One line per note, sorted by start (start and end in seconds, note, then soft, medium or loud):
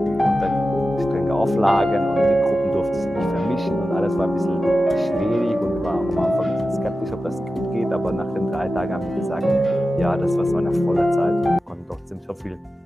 0.00 0.16 F2 soft
0.00 0.23 G#3 soft
0.00 0.24 C4 soft
0.00 0.24 F4 soft
0.00 0.24 D#5 medium
0.00 0.21 F5 medium
0.20 3.13 C#2 soft
0.20 1.69 G5 medium
0.47 0.87 C#4 soft
0.72 1.12 G#3 soft
0.97 1.36 F4 soft
1.21 1.60 C#4 soft
1.44 1.83 G#3 soft
1.67 2.08 F4 soft
1.67 2.17 F5 medium
1.93 2.33 C#4 soft
2.16 2.58 G#3 soft
2.16 3.16 C#5 medium
2.43 2.83 F4 soft
2.68 3.07 C#4 soft
2.93 3.17 G#3 soft
3.15 5.09 A#1 soft
3.15 4.63 A#4 medium
3.41 3.80 C#4 soft
3.67 4.05 G3 soft
3.91 4.30 F4 soft
4.16 4.55 C#4 soft
4.40 4.79 G3 soft
4.62 5.03 F4 soft
4.62 4.88 C#5 medium
4.87 5.14 C#4 soft
4.87 5.13 D#5 medium
5.12 6.15 B1 soft
5.12 6.18 D5 medium
5.39 5.81 D4 soft
5.64 6.07 G3 soft
5.92 6.19 F4 soft
6.17 9.41 C2 soft
6.17 8.90 E5 medium
6.46 6.89 C4 soft
6.73 7.16 G3 soft
7.00 7.43 E4 soft
7.27 7.71 C4 soft
7.56 7.99 G3 soft
7.83 8.26 E4 soft
8.10 8.53 C4 soft
8.36 8.80 G3 soft
8.64 9.08 E4 soft
8.90 9.34 C4 soft
9.17 9.44 G3 soft
9.43 11.59 C#2 soft
9.43 10.97 C#5 medium
9.72 10.13 G#3 soft
9.97 10.38 F3 soft
10.23 10.63 F4 soft
10.48 10.88 G#3 soft
10.73 11.13 F3 soft
10.96 11.38 F4 soft
10.96 11.47 F5 medium
11.23 11.59 G#3 soft
11.46 11.59 F3 soft
11.46 11.59 G5 medium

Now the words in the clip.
unter strenge Auflagen und die Gruppen durften sich nicht vermischen und alles war ein bisschen schwierig und wir waren auch am Anfang ein bisschen skeptisch, ob das gut geht, aber nach den drei Tagen haben wir gesagt, ja, das war so eine volle Zeit und wir konnten trotzdem so viel